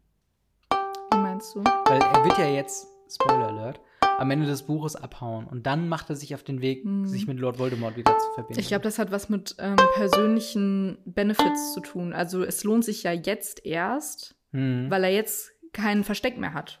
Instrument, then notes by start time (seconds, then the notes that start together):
shamisen
0.71 G4
1.12 A4
1.66 G4
1.86 A4
2.01 G4
2.14 A4
2.30 G4
3.20 C5
3.29 A4
4.02 G4
8.06 A4
9.78 C5
10.13 D5
11.39 D4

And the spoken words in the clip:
Wie meinst du? Weil er wird ja jetzt, Spoiler Alert, am Ende des Buches abhauen. Und dann macht er sich auf den Weg, sich mit Lord Voldemort wieder zu verbinden. Mhm. Ich glaube, das hat was mit ähm, persönlichen Benefits zu tun. Also es lohnt sich ja jetzt erst, weil er jetzt kein Versteck mehr hat.